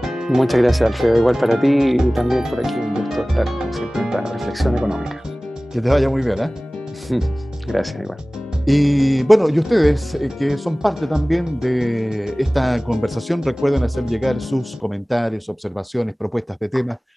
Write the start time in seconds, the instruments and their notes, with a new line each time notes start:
0.02 nylon-string guitar F3 C4 D#4 G#4, cavaquinho F4 G#4 C5 D#5, resonator guitar played with a steel bar C5, pandeiro, tamborim, maracas, surdo
0.20 pandeiro, maracas
0.34 nylon-string guitar C4 D#4 G#4, cavaquinho F4 G#4 C5 D#5, pandeiro, tamborim, maracas
0.49 cavaquinho F4 G#4 C5 D#5, resonator guitar played with a steel bar D5, pandeiro, maracas, surdo
0.68 nylon-string guitar C3, resonator guitar played with a steel bar D#5, pandeiro, maracas, surdo
0.85 cavaquinho G#4 C5 D#5, resonator guitar played with a steel bar D5, pandeiro, tamborim, maracas
0.99 nylon-string guitar C4 D#4 G#4, cavaquinho F4 G#4 C5 D#5, resonator guitar played with a steel bar C5, pandeiro, tamborim
1.14 cavaquinho G#4 C5 D#5, resonator guitar played with a steel bar A#4, pandeiro, maracas, surdo
1.33 nylon-string guitar C3 F3, cavaquinho F4 G#4 C5 D#5, resonator guitar played with a steel bar G#4, pandeiro, maracas, surdo
1.50 nylon-string guitar C4 D#4 G#4, resonator guitar played with a steel bar F4, pandeiro, tamborim, maracas
1.64 cavaquinho F4 G#4 C5 D#5, pandeiro
1.80 cavaquinho F4 G#4 C5 D#5, pandeiro, maracas, surdo
1.98 nylon-string guitar C3 D#3 C4 D#4 G#4, pandeiro, tamborim, maracas, surdo
2.16 cavaquinho G#4 C5 D#5, pandeiro, tamborim, maracas
2.30 cavaquinho F4 G#4 C5 D#5, resonator guitar played with a steel bar G5, pandeiro, maracas
2.45 cavaquinho G#4 C5 D#5, resonator guitar played with a steel bar E5, pandeiro, tamborim, maracas, surdo
2.63 nylon-string guitar D3 G#3 C4 F4, cavaquinho F4 G#4 C5 D5, resonator guitar played with a steel bar F5, pandeiro, tamborim, maracas, surdo
2.82 pandeiro, maracas
2.94 nylon-string guitar G#3 C4 F4, cavaquinho F4 G#4 C5 D5, pandeiro, tamborim
3.11 cavaquinho F4 G#4 C5 D5, resonator guitar played with a steel bar D#5, pandeiro, maracas, surdo
3.28 nylon-string guitar D3 F3, resonator guitar played with a steel bar D5, pandeiro, maracas, surdo
3.46 cavaquinho G#4 C5 D5, resonator guitar played with a steel bar C#5, pandeiro, tamborim, maracas
3.60 nylon-string guitar G#3 C4 F4, cavaquinho F4 G#4 C5 D5, resonator guitar played with a steel bar C5, pandeiro, tamborim
3.75 cavaquinho G#4 C5 D5, resonator guitar played with a steel bar A#4, pandeiro, maracas, surdo
3.93 nylon-string guitar A#2 G#3 D4 F4, cavaquinho G#4 A#4 D5 F5, resonator guitar played with a steel bar G#4, pandeiro, maracas, surdo
4.11 nylon-string guitar G#3 D4 F4, pandeiro, tamborim, maracas
4.25 cavaquinho G#4 A#4 D5 F5, pandeiro, maracas
4.40 cavaquinho G#4 A#4 D5 F5, pandeiro, maracas, surdo
4.59 nylon-string guitar D3 F3 G#3 D4 F4, pandeiro, tamborim, maracas, surdo
4.76 cavaquinho A#4 D5 F5, pandeiro, tamborim, maracas
4.90 cavaquinho G#4 A#4 D5 F5, pandeiro
5.05 cavaquinho A#4 D5 F5, pandeiro, tamborim, maracas, surdo
5.25 nylon-string guitar D#3 A#3 D4 G4, pandeiro, maracas, surdo
5.42 nylon-string guitar A#3 D4 G4, pandeiro, maracas
5.56 pandeiro, maracas, surdo
5.71 pandeiro, maracas
5.90 nylon-string guitar A#2 A#3 D4 G4, pandeiro, maracas, surdo
6.08 pandeiro, maracas
6.22 pandeiro, maracas
6.36 nylon-string guitar A#3 D4 G4, pandeiro, maracas, surdo
6.55 nylon-string guitar D#3, pandeiro, maracas, surdo
6.73 nylon-string guitar A#3 D4 G4, pandeiro, maracas
6.87 pandeiro, maracas
7.03 pandeiro, maracas, surdo
7.20 nylon-string guitar A#2 A#3 D4 G4, pandeiro, maracas, surdo
7.38 pandeiro, maracas
7.53 pandeiro, maracas, surdo
7.67 nylon-string guitar G3 C4 D#4, pandeiro, maracas, surdo
7.86 nylon-string guitar A2, pandeiro, maracas, surdo
8.05 pandeiro, maracas
8.19 pandeiro, maracas, surdo
8.33 nylon-string guitar G3 C4 D#4, pandeiro, maracas
8.52 nylon-string guitar A2, pandeiro, maracas, surdo
8.70 nylon-string guitar G3 C4 D#4, pandeiro, maracas
8.84 pandeiro
8.99 nylon-string guitar A3 C4 F#4, pandeiro, maracas, surdo
9.18 nylon-string guitar D3, pandeiro, maracas, surdo
9.36 pandeiro, maracas
9.50 pandeiro
9.64 nylon-string guitar A3 C4 F#4, pandeiro, maracas, surdo
9.83 nylon-string guitar A2, pandeiro, maracas, surdo
10.01 nylon-string guitar A3 C4 F#4, pandeiro, maracas
10.16 pandeiro, surdo
10.29 nylon-string guitar D4 F4 A#4, pandeiro, maracas, surdo
10.49 nylon-string guitar G3, pandeiro, maracas, surdo
10.66 pandeiro, maracas
10.81 pandeiro, surdo
10.96 nylon-string guitar D4 F4 A#4, pandeiro, maracas
11.15 nylon-string guitar D3, pandeiro, maracas, surdo
11.32 nylon-string guitar D4 F4 A#4, pandeiro, maracas
11.46 pandeiro
11.61 nylon-string guitar D4 F4 A#4, pandeiro, maracas, surdo
11.80 nylon-string guitar G3 D4 F4 A#4, pandeiro, maracas, surdo
11.98 pandeiro, maracas
12.12 pandeiro, maracas
12.26 nylon-string guitar D4 F4 A#4, pandeiro, maracas, surdo
12.45 nylon-string guitar D3, pandeiro, maracas, surdo
12.63 nylon-string guitar D4 F4 A#4, pandeiro, maracas
12.77 pandeiro, maracas
12.91 nylon-string guitar C4 D#4 G#4, pandeiro, maracas, surdo
13.11 nylon-string guitar F3, pandeiro, maracas, surdo
13.28 pandeiro, maracas
13.43 pandeiro, maracas, surdo
13.57 nylon-string guitar C4 D#4 G#4, pandeiro, maracas
13.76 nylon-string guitar C3, pandeiro, maracas, surdo
13.94 nylon-string guitar C4 D#4 G#4, pandeiro, maracas
14.08 pandeiro, maracas
14.23 nylon-string guitar F3 G#3 D4, pandeiro, maracas, surdo
14.42 nylon-string guitar A#2, pandeiro, maracas, surdo
14.59 pandeiro, maracas
14.73 pandeiro, maracas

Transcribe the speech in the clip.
Muchas gracias, Alfredo. Igual para ti y también por aquí un gusto estar, como siempre, en esta reflexión económica. Que te vaya muy bien, ¿eh? gracias, igual. Y bueno, y ustedes eh, que son parte también de esta conversación, recuerden hacer llegar sus comentarios, observaciones, propuestas de temas